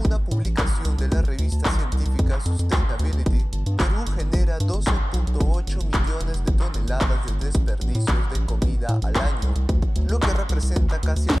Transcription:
0.05 A1, kick, closed hi-hat
0.31 A2, closed hi-hat
0.45 A1, closed hi-hat
0.58 C2, kick, clap, closed hi-hat
0.85 C2, closed hi-hat
0.98 C2, closed hi-hat
1.12 D2, kick, closed hi-hat
1.25 closed hi-hat
1.39 D2, closed hi-hat
1.52 D2, closed hi-hat
1.65 C2, kick, clap, closed hi-hat
1.79 closed hi-hat
1.92 C2, closed hi-hat
2.05 C2, closed hi-hat
2.19 F2, kick, closed hi-hat
2.32 clap
2.46 F2, closed hi-hat
2.59 F2, closed hi-hat
2.73 D2, kick, clap, closed hi-hat
2.99 D2, closed hi-hat
3.13 D2, closed hi-hat
3.26 G1, kick, closed hi-hat
3.40 closed hi-hat
3.53 G1, closed hi-hat
3.66 G2, closed hi-hat
3.80 G1, kick, clap, closed hi-hat
4.06 G1, closed hi-hat
4.20 G1, closed hi-hat
4.33 G1, kick, closed hi-hat
4.60 G2, closed hi-hat
4.73 G1, closed hi-hat
4.87 B1, kick, clap, closed hi-hat
5.13 B1, closed hi-hat
5.27 B1, closed hi-hat
5.40 G1, kick, closed hi-hat
5.54 closed hi-hat
5.67 G1, closed hi-hat
5.80 G1, closed hi-hat
5.94 F1, kick, clap, closed hi-hat
6.07 closed hi-hat
6.21 F1, closed hi-hat
6.34 F1, closed hi-hat
6.47 G1, kick, closed hi-hat
6.61 clap
6.74 G1, closed hi-hat
6.88 G1, closed hi-hat
7.01 G1, kick, clap, closed hi-hat
7.28 G1, closed hi-hat
7.41 G1, closed hi-hat
7.55 A1, kick, closed hi-hat
7.68 closed hi-hat
7.81 A1, closed hi-hat
7.95 A2, closed hi-hat
8.08 A1, kick, clap, closed hi-hat
8.35 A1, closed hi-hat
8.48 A1, closed hi-hat
8.62 A1, kick, closed hi-hat
8.89 A2, closed hi-hat
9.02 A1, closed hi-hat
9.15 C2, kick, clap, closed hi-hat
9.42 C2, closed hi-hat
9.56 C2, closed hi-hat
9.69 D2, kick, closed hi-hat
9.82 kick, closed hi-hat
9.96 D2, closed hi-hat
10.09 D2, closed hi-hat
10.22 C2, kick, clap, closed hi-hat
10.36 closed hi-hat
10.49 C2, closed hi-hat
10.63 C2, closed hi-hat
10.76 D2, kick, closed hi-hat
10.90 clap, closed hi-hat
11.03 D2, closed hi-hat
11.16 D2, closed hi-hat
11.30 D2, kick, snare, clap, closed hi-hat

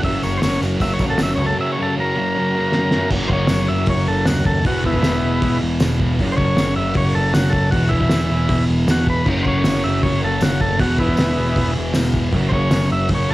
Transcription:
0.02 F#1 F#2 C#3 C#4 F#4 A#4 E5, kick, open hi-hat
0.08 F#3
0.23 F#1 C#3 F#3 C#5, tambourine
0.37 C5
0.42 F#1 F#2 C#5, snare, open hi-hat, tambourine
0.47 C#3 F#3
0.62 F#1 C#3 F#3, tambourine
0.67 F#2
0.80 F#1 F#2 C#3 E5, kick, open hi-hat, tambourine
0.84 F#3
0.94 C#5
0.99 A#1 F#3, kick, tambourine
1.05 F#2 C#3
1.10 A4
1.18 F#1 F#2, snare, open hi-hat, tambourine
1.23 C#3 F#3 E5
1.36 C#2 C#5
1.41 C#3 F#3
1.46 A4
1.59 F#2 C#3 F#3 E5
1.72 C#5
1.77 C#3 F#3
1.82 A4
1.97 F#2 C#3 F#3 A#4
2.16 F#2 C#3 F#3
2.36 F#2 C#3 F#3
2.56 F#2 C#3 F#3
2.72 F#2 C#3, snare
2.78 F#3
2.91 snare
2.95 C#3 F#3
3.09 F#1 F#2 C#4 F#4 A#4, kick, crash
3.15 C#3 F#3
3.28 F#1 C5, kick
3.33 C#5
3.47 F#1, snare, open hi-hat, tambourine
3.68 F#1 E5
3.86 F#1 C#5, kick, open hi-hat
4.08 F#1 A4
4.25 D#2 F#4, snare, open hi-hat, tambourine
4.45 A4, kick
4.65 E1 E2 B2 E4 F#4 G#4 B4, kick, open hi-hat
4.69 E3
4.84 E1 B3 E4, kick
4.94 kick
5.03 E1, snare, open hi-hat, tambourine
5.23 E1
5.42 E1, kick, open hi-hat
5.62 E1
5.80 E1, snare, open hi-hat, tambourine
6.00 kick
6.19 F#1 F#2 C#3 C#4 F#4 A#4, kick, open hi-hat
6.23 F#3
6.32 C5
6.37 F#1 C#5, kick
6.57 F#1, snare, open hi-hat, tambourine
6.76 F#1 E5
6.94 F#1 C#5, kick, open hi-hat
7.15 F#1 A4
7.34 F#1 F#4, snare, open hi-hat, tambourine
7.50 A4, kick
7.71 E1 E2 E4 F#4 G#4 B4, kick, open hi-hat
7.75 B2 E3
7.89 E1 E4, kick
8.01 kick
8.10 E1, snare, open hi-hat, tambourine
8.30 E1
8.49 E1, kick, open hi-hat
8.69 E1
8.87 E1, snare, open hi-hat, tambourine
8.91 F#4
9.07 B4, kick
9.24 F#1 F#2 C#4 F#4 A#4, kick, crash
9.29 C#3 F#3
9.43 F#1 C5, kick
9.48 C#5
9.64 F#1, snare, open hi-hat, tambourine
9.84 F#1 E5
10.03 F#1 C#5, kick, open hi-hat
10.23 F#1 A4
10.41 F#1 F#4, snare, open hi-hat, tambourine
10.61 A4, kick
10.78 E1 E2 B2 E4 F#4 G#4 B4, kick, open hi-hat
10.82 E3
10.98 E1 B3 E4, kick
11.08 kick
11.17 E1, snare, open hi-hat, tambourine
11.38 E1
11.56 E1, kick, open hi-hat
11.78 E1
11.94 E1, snare, open hi-hat, tambourine
12.14 kick
12.33 F#1 F#2 C#3 F#3 C#4 F#4 A#4, kick, open hi-hat
12.49 F#1 C5, kick
12.53 C#5
12.71 F#1, snare, open hi-hat, tambourine
12.91 F#1 E5
13.09 F#1, kick, open hi-hat
13.15 C#5
13.29 F#1

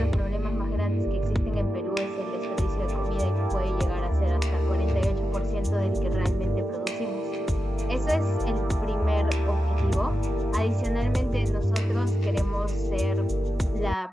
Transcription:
Already playing: D2 A#3 E4 G4 A4 D5
0.00 mid tom
0.13 G1, kick
0.75 G2
1.06 G1
1.23 mid tom
1.36 kick
1.53 mid tom
1.97 finger snap
2.58 G1, kick, shaker
2.89 shaker
3.19 G2, shaker
3.50 G1, shaker
3.80 kick, shaker
4.11 D2
4.42 finger snap, shaker
4.90 mid tom
5.03 G1, kick, shaker
5.34 shaker
5.65 G2, shaker
5.95 G1, shaker
6.13 mid tom
6.26 kick, shaker
6.43 mid tom
6.87 finger snap, shaker
7.48 G1, kick, shaker
7.79 shaker
8.09 G2, shaker
8.40 G1, shaker
8.70 kick, shaker
9.01 D2
9.32 finger snap, shaker
9.80 mid tom
9.92 G1, kick, shaker
10.10 mid tom
10.23 shaker
10.54 G2, shaker
10.84 G1, shaker
11.02 mid tom
11.15 kick, shaker
11.33 mid tom
11.45 G1, shaker
11.63 G2
11.76 finger snap, shaker
12.07 shaker
12.37 G1, kick, shaker
12.68 shaker
12.99 G2, shaker
13.29 G1, shaker
13.60 kick, shaker
13.90 D2

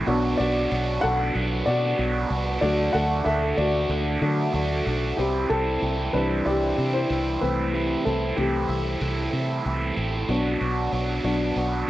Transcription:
0.06 B1 B2 F#3 B3 D4 F#4
0.37 B1 B3 D4 F#4 D5
0.71 B1 B2 F#3 B3 D4 F#4
1.01 B1 D4 F#4 A4 F#5
1.05 B3
1.34 B1 F#3 B3 D4 F#4
1.66 B2 B3 D4 F#4 D5
1.98 B1 B2 F#3 B3 D4 F#4
2.30 C2 B3 D4 F#4
2.61 D2 D3 F#3 A3 D4 F#4 D5
2.93 D2 D4 F#4 A4 F#5
2.97 A3
3.25 D2 D3 A3 D4 F#4 A4 E5
3.57 D2 A3 D4 F#4 D5
3.89 D2 D3 A3 D4 F#4
4.21 D3 F#3 A3 D4 F#4
4.53 D2 D3 A3 D4 F#4
4.85 B1 A3 D4 F#4
5.17 C2 C3 E3 G3 C4 E4 G4
5.50 C2 G3 C4 E4 A4
5.82 C2 E3 G3 C4 E4
6.13 C2 E3 G3 C4 D4 E4 B4
6.17 G3
6.45 C2 C3 E3 G3 C4 E4 G4 D5
6.77 C3 G3 C4 E4
6.94 E4 C5
7.09 C2 E3 G3 C4 E4
7.41 C2 E3 A3 C4 E4 B4
7.45 A3
7.74 C3 E3 A3 C4 E4
8.05 C2 A3 C4 E4 A4
8.37 C2 E3 A3 C4 E4 G4
8.68 C2 A3 C4 E4
9.01 C2 C3 E3 A3 C4 E4
9.32 C3 A3 C4 E4
9.65 C2 E3 A3 C4 E4
9.96 A1 A3 C4 E4
10.28 B1 B2 F#3 B3 D4 F#4
10.60 B1 B3 D4 F#4
10.92 B1 F#3 B3 D4 F#4
11.24 B1 F#3 B3 D4 F#4
11.56 B1 B2 F#3 B3 D4 F#4

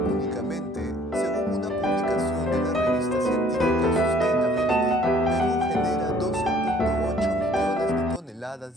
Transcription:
0.05 G2 B3 D4 G4
0.41 G3 B3 D4
0.76 D2
1.12 G3 B3 D4 G4 B4 E5
1.34 G4 B4 D5
1.46 G2
1.70 D5
1.83 G3 B3 D4 B4 D5 G5
2.04 G4 B4 E5
2.16 E2
2.46 C5
2.52 G3 B3 D4 G4 B4 D5
2.75 D#5
2.86 B2 B4
3.11 C5
3.25 A3 B3 D#4 F#4 B4
3.54 C5
3.60 E2 E4 G4 B4
3.84 A4
3.96 G3 B3 E4 G4 B4 E5
4.20 A4 B4 D#5
4.33 B2
4.57 D#5
4.69 A3 B3 F#4 D#5 F#5 A5
4.91 F#5
5.03 E2 G4 B4 E5
5.26 G5
5.40 G3 B3 G4 F#5
5.61 G5
5.75 D1 D2 A4 D5 F#5
6.09 A0 A1
6.34 A5
6.46 A3 D4 G5
6.67 F#5
6.79 D1 D2 A4 E5
7.04 D5
7.18 G2 E5
7.41 D5
7.53 G3 B3 D4 B4 D5 G5
7.76 G4 B4 E5
7.89 E2

